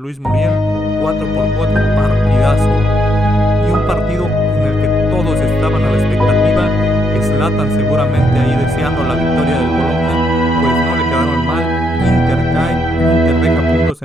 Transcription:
0.25 G#1 G#2 G#4 B4 D#5 A#5 D#6
0.75 G#2
1.24 G#3
1.76 G#3 G6
2.26 G#2 G#5
2.76 G#2
3.24 G#3
3.74 G#3 E5 D#6
4.22 G#1 G#2 G#4 B4 D#5
4.72 G#2
5.21 G#3 C#5
5.70 G#3
6.18 G#2 B4 D#5 B5
6.69 G#2
7.17 G#3
7.67 G#3
8.14 E1 E2 E4 B4 E5 G5 G6
8.64 E2
9.13 E3 B6
9.61 E3
10.09 E2 B5
10.57 E2
11.05 E3
11.53 E3 G#5
12.01 E1 E2 E4 B4 E5 G5
12.50 E2
12.99 E3 E5
13.47 E3
13.82 C7

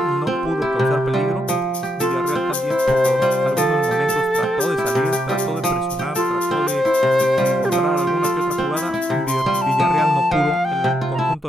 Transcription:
Already playing: F3 F4 G4 A4
0.27 C4 F4
0.45 G4
0.62 E4
0.79 C3
1.14 G3 F4
1.48 F3, shaker
1.74 shaker
1.83 G4, shaker
2.00 F4 A4, shaker
2.10 shaker
2.27 shaker
2.35 C4
2.52 C5, shaker
2.70 E4, shaker
2.79 shaker
2.88 C3, shaker
2.96 shaker
3.05 G4, shaker
3.22 G3 F4, shaker
3.31 shaker
3.48 shaker
3.57 F3 A4, shaker
3.83 shaker
3.91 G4, shaker
4.09 A4, shaker
4.35 shaker
4.43 C4
4.60 G4, shaker
4.78 E4, shaker
4.86 shaker
4.95 C3
5.05 shaker
5.13 G4, shaker
5.29 G3 F4, shaker
5.38 shaker
5.56 shaker
5.64 F3, shaker
5.90 shaker
5.98 G4, shaker
6.15 F4 A4, shaker
6.41 shaker
6.51 C4
6.67 C5, shaker
6.85 E4, shaker
6.94 shaker
7.03 C3
7.11 shaker
7.19 G4, shaker
7.38 G3 F4, shaker
7.46 shaker
7.62 G4, shaker
7.69 F3 F4, shaker
7.97 shaker
8.07 G4
8.24 A4, shaker
8.41 shaker
8.51 shaker
8.58 C4
8.75 E4, shaker
8.85 shaker
8.94 E4, shaker
9.02 shaker
9.10 C3
9.27 C6, shaker
9.38 shaker
9.46 G3 F4
9.54 shaker
9.62 A5
9.71 shaker
9.80 F3
9.98 A#4
10.31 F3 F5
10.65 G5
10.84 C3
11.01 F4
11.14 A#5
11.19 E4 A5

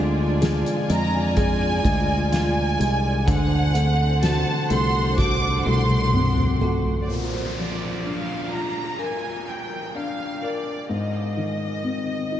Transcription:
Already playing: D2 D3 G#3 D4 F4 D5 G#5
0.41 G#3 G#4, snare, closed hi-hat
0.66 closed hi-hat
0.89 F2 G#3 D4 A#5, closed hi-hat
1.37 G#3 G#4 G#5, kick, closed hi-hat
1.85 D2 G#3 F4, kick, closed hi-hat
2.32 D4 F4 G#5, snare, closed hi-hat
2.79 C2 G#3 F4, closed hi-hat
3.27 D2 D3 D4 C5 F#5, kick, closed hi-hat
3.74 A3 C4, closed hi-hat
4.22 A3 F#4 A5, snare, closed hi-hat
4.70 C2 A3 C4 C6, closed hi-hat
5.17 A3 F#4 D6, kick, snare
5.66 C2 A3 F#4 C6, high tom
5.90 high tom
6.13 C4, mid tom
6.37 mid tom
6.61 A3 F#4, floor tom
6.85 floor tom
7.02 D5
7.09 A#2 C5, downlifter
7.57 F3 D5
8.04 D4 F5
8.52 F4 A#5
8.99 A#4 G#5
9.48 G5
9.95 D4 F5
10.42 A#4 D5
10.89 G#2 D#5
11.37 D#3
11.84 C4
12.32 D#4

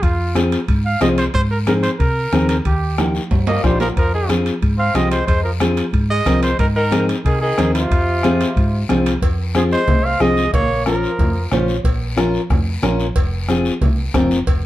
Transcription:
0.02 F2 F4, bombo low, high conga, high timbale, long guiro
0.35 C4 F4 G#4, bombo rim, high conga, high timbale, short guiro
0.52 high timbale, short guiro
0.68 G#2, bombo low, high conga, high timbale, long guiro
0.85 F5
1.00 C2 C4 F4 G#4 D#5, bombo rim, high conga, high timbale, low timbale, short guiro
1.18 C5, high timbale, short guiro
1.34 G#2 C5, bombo low, high conga, high timbale, long guiro
1.51 A#4
1.66 C4 D#4 G#4 A#4, bombo rim, high conga, high timbale, short guiro
1.83 C5, high timbale, short guiro
1.99 C3 A#4, bombo low, high conga, high timbale, long guiro
2.33 D#2 C4 D#4 G#4, bombo rim, high conga, high timbale, short guiro
2.49 A#4, high timbale, short guiro
2.65 D#2 G4, bombo low, high conga, high timbale, long guiro
2.98 A#3 D#4 G4, bombo rim, high conga, high timbale, short guiro
3.15 short guiro
3.31 G2, bombo low, high conga, low timbale, long guiro
3.47 A#3 D#5, low timbale
3.63 A#1 G3 A#3 D#4 F4 C5, bombo low, bombo rim, high conga, short guiro
3.80 F3 A#4, low timbale, short guiro
3.96 F2 F3 A#4, bombo low, high timbale, long guiro
4.14 D#3 G#4
4.29 C4 F4 G#4, bombo rim, high conga, high timbale, short guiro
4.46 high timbale, short guiro
4.62 G#2, bombo low, high conga, high timbale, long guiro
4.78 C4 F5
4.95 C2 G#3 C4 F4 G4 D#5, bombo rim, high conga, high timbale, short guiro
5.11 G#3 C5, high timbale, short guiro
5.27 F2 G#3 C5, bombo low, high conga, high timbale, long guiro
5.44 F3 A#4
5.60 C4 F4 G#4, bombo rim, high conga, high timbale, short guiro
5.77 high timbale, short guiro
5.93 G#2, bombo low, high conga, high timbale, long guiro
6.10 G#3 D#5
6.26 C2 C4 F4 A#4, bombo low, bombo rim, high conga, high timbale, short guiro
6.43 G#3 C5, high timbale, short guiro
6.59 G#2 D#3 A#4, bombo low, high conga, high timbale, long guiro
6.76 D#3 A#4
6.91 C4 D#4 G#4, bombo rim, high conga, high timbale, short guiro
7.09 high timbale, short guiro
7.25 C3 D#3 G#4, bombo low, high conga, high timbale, long guiro
7.41 D#3 G#4
7.58 D#2 C4 D#4 A#4, bombo rim, high conga, high timbale, short guiro
7.74 C3 F4, high timbale, short guiro
7.91 F2, bombo low, high conga, high timbale, long guiro
8.23 C4 F4 G#4, bombo rim, high conga, high timbale, short guiro
8.41 high timbale, short guiro
8.56 G#2, bombo low, high conga, high timbale, long guiro
8.89 C2 C4 F4 G#4, bombo rim, high conga, high timbale, low timbale, short guiro
9.06 high timbale, short guiro
9.22 F2, bombo low, cowbell, high conga, long guiro
9.55 F3 C4 F4 G#4, bombo rim, high conga, short guiro
9.71 G#3 C5, short guiro
9.88 C2, bombo low, cowbell, high conga, low conga, long guiro
10.05 C4 F5
10.20 C2 G#3 C4 F4 G#4 D#5, bombo rim, high conga, short guiro
10.37 short guiro
10.53 A#1 A#3 C#5, bombo low, cowbell, high conga, low conga, long guiro
10.86 F3 C#4 F4 A#4, bombo rim, high conga, short guiro
11.03 short guiro
11.19 F2, bombo low, cowbell, high conga, low conga, long guiro
11.51 A#1 C#4 F4 C5 C#5, bombo rim, high conga, low conga, low timbale, short guiro
11.68 short guiro
11.84 A#1, bombo low, cowbell, high conga, long guiro
12.16 C#4 F4 A#4, bombo rim, high conga, short guiro
12.34 short guiro
12.50 F2, bombo low, bombo rim, cowbell, high conga, low conga, long guiro
12.82 A#1 C#4 F4 A#4, bombo rim, high conga, low timbale, short guiro
12.99 short guiro
13.16 F1, bombo low, cowbell, long guiro
13.48 C4 F4 G#4, bombo rim, high conga, short guiro
13.65 short guiro
13.81 C2, bombo low, cowbell, high conga, low conga, long guiro
14.14 F1 C4 F4 A#4, bombo low, bombo rim, high conga, low conga, low timbale, short guiro
14.31 short guiro
14.47 F1, bombo low, cowbell, high conga, long guiro

